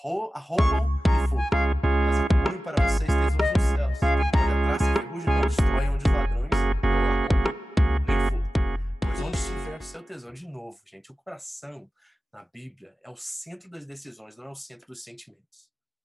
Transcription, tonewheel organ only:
0.58 G#3 C#4 F4 G#4
1.05 G#3 C#4 F4 G#4
1.52 G#3 C#4 F4 G#4
1.83 G#3 C#4 F4 G#4
2.30 G#3 C#4 F4 G#4
2.77 G#3 C#4 F4 G#4
3.08 G#3 C#4 F4 G#4
3.55 G#3 C#4 F4 G#4
4.02 G#3 C#4 F4 G#4
4.33 G#3 C#4 F4 G#4
4.80 G#3 C#4 F4 G#4
5.27 G#3 C#4 F4 G#4
5.58 A#3 C#4 F#4 G#4
6.05 A#3 C#4 F#4 G#4
6.52 A#3 C#4 F#4 G#4
6.83 A#3 C#4 F#4 G#4
7.30 A#3 C#4 F#4 G#4
7.77 A#3 C#4 F#4 G#4
8.08 A#3 C#4 F#4 G#4
8.55 A#3 C#4 F#4 G#4
9.02 A#3 C#4 F#4 G#4
9.33 A#3 C#4 F#4 G#4
9.80 A#3 C#4 F#4 G#4
10.27 A#3 C#4 F#4 G#4

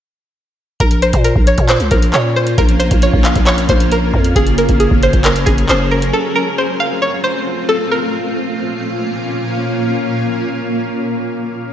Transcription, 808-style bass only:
0.80 A#1
1.13 A#2
1.36 A#1
1.58 A#2
1.80 C#2
1.91 A#1
2.13 A#2
2.58 A#1
2.91 A#1
3.13 A#1
3.36 A#1
3.69 A#1
4.14 F2
4.36 F#1
4.69 F#1
4.91 F#1
5.13 F#1
5.47 F#1
5.69 F#1

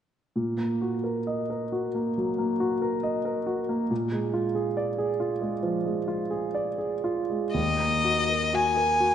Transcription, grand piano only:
0.36 A#2
0.58 A#3
0.81 F#4
1.04 A#4
1.27 D#5
1.50 A#4
1.72 F#4
1.95 A#3
2.18 F#3
2.38 A#3
2.60 F#4
2.82 A#4
3.03 D#5
3.25 A#4
3.47 F#4
3.69 A#3
3.91 A#2
4.12 G#3
4.33 F4
4.55 G#4
4.77 D5
4.98 G#4
5.20 F4
5.41 G#3
5.63 F3
5.85 G#3
6.08 F4
6.30 G#4
6.55 D5
6.78 G#4
7.04 F4
7.30 G#3
7.54 D#2
7.79 A#3
8.04 F#4
8.29 A#4
8.53 F#4
8.77 A#4
9.00 F#4

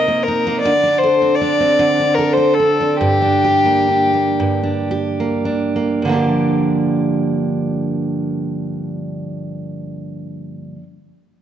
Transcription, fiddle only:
Already playing: D#5
0.23 A#4
0.60 D5
0.98 C5
1.35 D5
2.14 A#4
2.33 C5
2.54 A4
2.97 G4

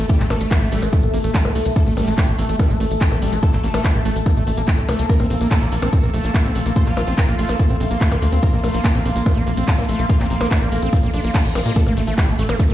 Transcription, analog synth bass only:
0.20 A1
0.30 A1
0.41 A1
0.62 A1
0.72 A1
0.82 A1
1.03 A1
1.14 A1
1.24 A1
1.45 C2
1.55 C2
1.66 C2
1.87 A1
1.97 A1
2.07 A1
2.28 A1
2.39 A1
2.49 A1
2.70 A1
2.80 A1
2.91 A1
3.12 A#1
3.22 A1
3.32 A1
3.53 A1
3.64 A1
3.74 A1
3.95 A1
4.05 A1
4.16 A1
4.37 A1
4.47 A1
4.57 A1
4.78 C2
4.89 C2
4.99 C2
5.20 A#1
5.30 A#1
5.41 A#1
5.62 A#1
5.72 A#1
5.82 A#1
6.03 A#1
6.14 A#1
6.24 A#1
6.45 C2
6.55 A#1
6.66 A#1
6.87 A#1
6.97 A#1
7.07 A#1
7.28 A#1
7.39 A#1
7.49 A#1
7.70 A#1
7.80 A#1
7.91 A#1
8.12 D2
8.22 D2
8.32 D2
8.53 A#1
8.64 A#1
8.74 A#1
8.95 A#1
9.05 A#1
9.16 A#1
9.37 A#1
9.47 A#1
9.57 A#1
9.78 C2
9.89 A#1
9.99 A#1
10.20 A#1
10.30 A#1
10.41 A#1
10.62 A#1
10.72 A#1
10.82 A#1
11.03 A#1
11.14 A#1
11.24 A#1
11.45 A#1
11.55 A#1
11.66 A#2
11.87 A1
11.97 A1
12.07 A1
12.28 A1
12.39 A1
12.49 A1
12.70 A1

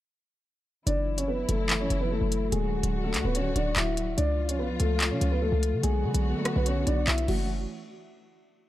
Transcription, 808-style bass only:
0.87 F#1
1.49 F#1
1.90 F#1
2.21 F#1
2.52 D1
2.83 D1
3.14 D2
3.25 D1
3.56 D1
3.76 D1
4.18 C#2
4.59 B1
4.69 C#2
4.80 C#2
5.11 C#3
5.21 C#2
5.42 D2
5.52 C#2
5.73 C#3
5.83 B1
6.04 D3
6.14 B1
6.56 B1
6.87 B1
7.08 B1
7.28 F#1

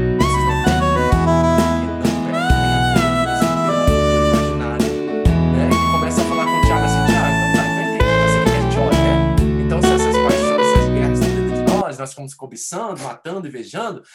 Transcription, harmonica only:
0.20 C#6
0.35 B5
0.50 A5
0.65 F#5
0.81 C#5
0.96 B4
1.11 F#4
1.26 E4
1.43 E4
2.34 F#5
3.01 E5
3.26 F#5
3.41 E5
3.56 E5
3.70 D5
5.71 C#6
6.31 C#6
6.46 B5
6.77 F#5
7.07 A5
7.23 A5

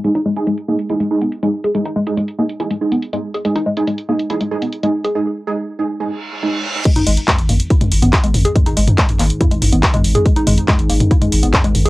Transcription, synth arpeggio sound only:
0.04 G#3
0.15 D#4
0.26 G#3
0.47 G#3
0.68 A#3
0.90 E4
1.00 G#3
1.22 B3
1.43 G#3
1.64 G#4
1.75 G#3
1.85 D#4
1.96 G#3
2.17 G#3
2.38 A#3
2.60 E4
2.70 G#3
2.92 B3
3.13 G#3
3.34 G#4
3.45 G#3
3.56 D#4
3.66 G#3
3.87 G#3
4.09 A#3
4.30 E4
4.41 G#3
4.62 B3
4.83 G#3
5.04 G#4
6.85 G#3
6.96 D#4
7.07 G#3
7.28 G#3
7.49 A#3
7.70 E4
7.81 G#3
8.02 B3
8.24 G#3
8.45 G#4
8.56 G#3
8.66 D#4
8.77 G#3
8.98 G#3
9.19 A#3
9.41 E4
9.51 G#3
9.73 B3
9.94 G#3
10.15 G#4
10.26 G#3
10.36 D#4
10.47 G#3
10.68 G#3
10.90 A#3
11.11 E4
11.22 G#3
11.43 B3
11.64 G#3
11.85 G#4

